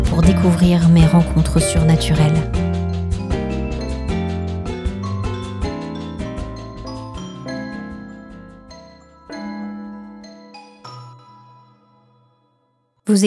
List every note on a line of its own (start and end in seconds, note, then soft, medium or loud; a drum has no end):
0.00 0.22 A#2 medium
0.04 0.22 D#2 medium
0.04 kick soft
0.04 snare soft
0.04 shaker medium
0.23 0.59 F2 medium
0.23 0.99 F3 medium
0.23 0.98 D#4 medium
0.23 0.98 A4 medium
0.23 0.98 D5 soft
0.23 kick medium
0.23 cross-stick medium
0.23 snare soft
0.23 shaker medium
0.42 snare soft
0.42 shaker soft
0.61 0.98 F2 medium
0.61 snare soft
0.80 kick soft
0.80 snare soft
0.80 shaker medium
0.99 1.54 C2 medium
0.99 1.76 C3 medium
0.99 1.56 D#4 medium
0.99 1.56 A4 medium
0.99 1.56 D5 medium
0.99 kick medium
0.99 cross-stick medium
0.99 snare soft
0.99 shaker medium
1.19 snare soft
1.19 shaker soft
1.38 snare soft
1.57 1.76 F2 medium
1.57 2.14 F4 medium
1.57 2.14 G4 medium
1.57 kick soft
1.57 cross-stick medium
1.57 snare soft
1.57 shaker medium
1.61 2.14 D5 medium
1.75 2.13 A#1 medium
1.75 2.53 A#3 medium
1.75 kick medium
1.75 snare soft
1.75 shaker medium
1.96 snare soft
1.96 shaker soft
2.15 2.51 A#1 medium
2.15 2.41 F4 medium
2.15 2.42 G4 medium
2.15 2.42 D5 medium
2.15 cross-stick medium
2.15 snare soft
2.34 kick soft
2.34 snare soft
2.34 shaker medium
2.54 3.08 F2 medium
2.54 3.30 F3 medium
2.54 3.29 F4 medium
2.54 3.29 G4 medium
2.54 3.29 D5 medium
2.54 kick medium
2.54 cross-stick medium
2.54 snare soft
2.54 shaker medium
2.73 snare soft
2.73 shaker soft
2.92 snare soft
3.11 3.29 G2 medium
3.11 kick soft
3.11 snare soft
3.11 shaker medium
3.30 3.67 C2 medium
3.30 4.07 C3 medium
3.30 3.83 A#3 soft
3.30 3.83 D#4 medium
3.30 3.84 G4 medium
3.30 kick medium
3.30 cross-stick medium
3.30 snare soft
3.30 shaker medium
3.50 snare soft
3.50 shaker soft
3.70 4.06 C2 medium
3.70 snare soft
3.89 kick soft
3.89 snare soft
3.89 shaker medium
4.08 4.62 F2 medium
4.08 4.84 F3 medium
4.08 4.63 A3 soft
4.08 4.64 D#4 medium
4.08 4.63 G4 medium
4.08 kick medium
4.08 cross-stick medium
4.08 snare soft
4.08 shaker medium
4.28 snare soft
4.28 shaker soft
4.47 snare soft
4.66 4.84 F2 medium
4.66 5.21 B3 medium
4.66 5.22 F#4 medium
4.66 5.22 A4 medium
4.66 kick soft
4.66 cross-stick medium
4.66 snare soft
4.66 shaker medium
4.85 5.21 G2 medium
4.85 5.61 G3 medium
4.85 kick medium
4.85 snare soft
4.85 shaker medium
5.05 snare soft
5.05 shaker soft
5.23 5.59 G2 medium
5.23 5.59 B3 medium
5.23 5.60 F#4 medium
5.23 5.60 A4 medium
5.23 cross-stick medium
5.23 snare soft
5.23 shaker medium
5.43 kick soft
5.43 snare soft
5.43 shaker medium
5.61 6.15 E2 medium
5.61 6.19 E3 medium
5.61 6.17 C4 medium
5.61 6.17 D4 medium
5.61 6.17 G#4 medium
5.61 kick medium
5.61 cross-stick medium
5.61 snare soft
5.61 shaker medium
5.80 snare soft
5.80 shaker soft
5.99 snare soft
6.19 6.37 A#1 medium
6.19 6.93 G3 medium
6.19 6.93 C4 medium
6.19 6.94 D#4 medium
6.19 kick soft
6.19 snare soft
6.19 shaker medium
6.37 6.74 A1 medium
6.37 7.13 A2 soft
6.37 kick medium
6.37 cross-stick medium
6.37 snare soft
6.37 shaker medium
6.57 snare soft
6.57 shaker soft
6.76 7.12 A1 medium
6.76 snare soft
6.95 kick soft
6.95 snare soft
6.95 shaker medium
7.14 7.68 D2 medium
7.14 7.90 D3 medium
7.14 7.70 F#3 medium
7.14 7.70 C4 medium
7.14 7.70 D#4 medium
7.14 kick medium
7.14 cross-stick medium
7.14 snare soft
7.14 shaker medium
7.34 snare soft
7.34 shaker soft
7.53 snare soft
7.72 7.90 D2 medium
7.72 8.27 F3 medium
7.72 8.27 A#3 medium
7.72 8.27 D4 medium
7.72 kick soft
7.72 cross-stick medium
7.72 snare soft
7.72 shaker medium
7.91 8.27 G1 medium
7.91 8.67 G2 medium
7.91 kick medium
7.91 snare soft
7.91 shaker medium
8.11 snare soft
8.11 shaker soft
8.29 8.66 G1 medium
8.29 8.55 F3 medium
8.29 8.56 A#3 medium
8.29 8.56 D4 medium
8.29 cross-stick medium
8.29 snare soft
8.29 shaker medium
8.49 kick soft
8.49 snare soft
8.49 shaker medium
8.68 9.22 D2 medium
8.68 9.44 D3 medium
8.68 9.24 F3 medium
8.68 9.24 A#3 medium
8.68 9.24 D4 medium
8.68 kick medium
8.68 cross-stick medium
8.68 snare soft
8.68 shaker medium
8.88 snare soft
8.88 shaker soft
9.08 snare soft
9.26 9.44 G1 medium
9.26 9.43 F3 medium
9.26 9.43 A#3 medium
9.26 9.43 D4 medium
9.26 kick soft
9.26 snare soft
9.26 shaker medium
9.45 9.81 G1 medium
9.45 10.21 G2 medium
9.45 9.98 F3 soft
9.45 9.98 A#3 medium
9.45 9.98 D4 medium
9.45 kick medium
9.45 cross-stick medium
9.45 snare soft
9.45 shaker medium
9.64 snare soft
9.64 shaker soft
9.83 10.20 G1 medium
9.83 snare soft
9.83 shaker soft
10.02 kick soft
10.02 snare soft
10.02 shaker medium
10.21 10.76 D2 medium
10.21 10.97 D3 medium
10.21 10.77 F3 medium
10.21 10.77 A#3 soft
10.21 10.77 D4 medium
10.21 kick medium
10.21 cross-stick medium
10.21 snare soft
10.21 shaker medium
10.40 snare soft
10.40 shaker soft
10.59 snare soft
10.79 10.98 G1 medium
10.79 10.96 F3 medium
10.79 10.96 A#3 medium
10.79 10.96 D4 medium
10.79 kick soft
10.79 cross-stick medium
10.79 snare soft
10.79 shaker medium